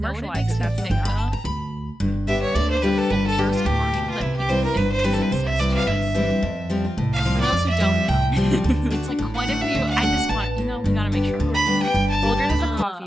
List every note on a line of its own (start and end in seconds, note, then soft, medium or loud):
0.00 0.23 D2 medium
0.34 0.78 A1 medium
0.34 0.50 F#5 medium
0.50 0.62 A4 medium
0.63 0.78 D5 medium
0.78 0.90 F#5 loud
0.90 1.33 G1 loud
0.90 1.05 G5 medium
1.05 1.18 B5 loud
1.18 1.33 A5 medium
1.33 1.45 A#5 medium
1.44 1.88 D2 loud
1.44 1.91 B5 loud
2.00 2.44 G1 medium
2.00 2.53 G2 medium
2.27 2.54 D3 medium
2.27 2.54 G3 medium
2.27 2.55 B3 medium
2.27 2.55 G4 medium
2.27 2.41 E5 medium
2.42 2.57 C#5 medium
2.55 2.99 D2 medium
2.55 2.81 D3 loud
2.55 2.70 D5 loud
2.70 2.84 C5 medium
2.82 3.09 D3 medium
2.82 3.10 G3 loud
2.82 3.10 B3 medium
2.82 3.10 G4 medium
2.82 3.00 B4 medium
2.98 3.12 A4 loud
3.10 3.54 G1 medium
3.10 3.63 G2 medium
3.10 3.26 B4 loud
3.27 3.41 A4 loud
3.37 3.53 D3 medium
3.37 3.53 G3 medium
3.37 3.53 B3 loud
3.37 3.52 G4 medium
3.37 3.53 G4 medium
3.53 3.66 B3 soft
3.53 3.68 F4 medium
3.53 3.65 G4 medium
3.65 4.09 D2 medium
3.65 3.93 A2 loud
3.65 4.09 G4 loud
3.94 4.20 B2 medium
4.10 4.23 F4 medium
4.20 4.64 C2 medium
4.20 4.74 C3 medium
4.20 4.36 E4 medium
4.37 4.51 G4 medium
4.49 4.63 E3 medium
4.49 4.64 G3 medium
4.49 4.64 C4 medium
4.49 4.63 E4 loud
4.49 4.64 C5 loud
4.64 4.77 C4 soft
4.64 4.76 E4 medium
4.64 4.79 A#4 medium
4.76 5.20 G1 medium
4.76 5.30 G2 medium
4.76 4.91 B4 medium
4.92 5.06 C5 loud
5.04 5.19 E3 loud
5.04 5.19 G3 loud
5.04 5.19 C4 loud
5.04 5.18 E4 medium
5.04 5.15 B4 medium
5.14 5.24 A4 medium
5.19 5.32 C4 medium
5.19 5.31 E4 medium
5.19 5.33 B4 medium
5.31 5.75 C2 loud
5.31 5.85 C3 medium
5.31 5.49 C5 medium
5.47 5.61 E5 loud
5.59 5.86 E3 medium
5.59 5.86 G3 medium
5.59 5.87 C4 medium
5.59 5.87 E4 medium
5.59 5.73 D5 loud
5.74 5.89 F5 loud
5.87 6.31 G1 medium
5.87 6.40 G2 medium
5.87 6.70 E5 medium
6.14 6.29 E3 medium
6.14 6.30 G3 medium
6.14 6.30 C4 medium
6.14 6.29 E4 loud
6.30 6.43 C4 soft
6.30 6.42 E4 medium
6.42 6.86 F2 loud
6.42 6.95 F2 loud
6.70 6.85 F3 medium
6.70 6.85 G3 medium
6.70 6.85 C4 medium
6.70 6.83 F4 medium
6.84 6.98 C4 soft
6.84 6.97 F4 medium
6.97 7.41 C2 medium
6.97 7.51 A2 loud
7.13 7.39 F5 loud
7.25 7.40 F3 medium
7.25 7.40 G3 medium
7.25 7.40 C4 medium
7.25 7.40 F4 loud
7.41 7.54 C4 medium
7.41 7.53 F4 medium
7.41 7.66 D5 loud
7.53 7.96 F2 loud
7.53 8.06 F2 medium
7.68 8.10 E5 loud
7.80 8.07 F3 medium
7.80 8.07 G3 medium
7.80 8.07 C4 medium
7.80 8.07 F4 medium
8.08 8.52 C2 loud
8.08 8.61 A2 medium
8.08 8.24 G5 loud
8.36 8.63 F3 medium
8.36 8.63 G3 loud
8.36 8.63 C4 loud
8.36 8.63 F4 loud
8.64 9.07 D2 loud
8.64 8.89 D3 medium
8.90 9.06 D3 medium
8.90 9.06 A3 medium
8.90 9.06 D4 medium
8.90 9.05 F#4 loud
9.06 9.19 D4 soft
9.06 9.18 F#4 medium
9.19 9.62 A1 medium
9.19 9.72 A2 loud
9.34 9.63 F#5 loud
9.47 9.61 D3 medium
9.47 9.62 A3 medium
9.47 9.62 D4 medium
9.47 9.61 F#4 loud
9.61 9.75 D4 soft
9.61 9.74 F#4 medium
9.61 9.89 E5 loud
9.75 10.18 D2 loud
9.75 10.01 D3 medium
9.89 10.31 F#5 loud
10.02 10.17 D3 medium
10.02 10.17 A3 medium
10.02 10.17 D4 medium
10.02 10.17 F#4 loud
10.18 10.30 D4 medium
10.18 10.29 F#4 medium
10.29 10.73 A1 medium
10.29 10.56 B2 medium
10.29 10.45 A5 loud
10.58 10.84 A2 medium
10.84 11.28 G1 loud
10.84 11.38 G2 loud
11.12 11.27 D3 medium
11.12 11.27 G3 medium
11.12 11.27 B3 medium
11.12 11.26 G4 loud
11.27 11.40 B3 soft
11.27 11.39 G4 medium
11.39 11.83 D2 loud
11.39 11.65 D3 loud
11.54 11.80 B5 loud
11.66 11.81 D3 loud
11.66 11.82 G3 loud
11.66 11.82 B3 medium
11.66 11.81 G4 loud
11.83 11.95 B3 soft
11.83 11.95 G4 medium
11.83 12.08 G5 loud
11.94 12.38 G1 medium
11.94 12.48 G2 loud
12.10 12.51 A5 loud
12.22 12.49 D3 medium
12.22 12.49 G3 medium
12.22 12.49 B3 medium
12.22 12.49 G4 medium
12.50 12.83 D2 loud
12.50 12.76 D3 medium
12.50 12.65 B5 medium
12.77 12.83 D3 medium
12.77 12.83 G3 medium
12.77 12.83 B3 loud
12.77 12.83 G4 loud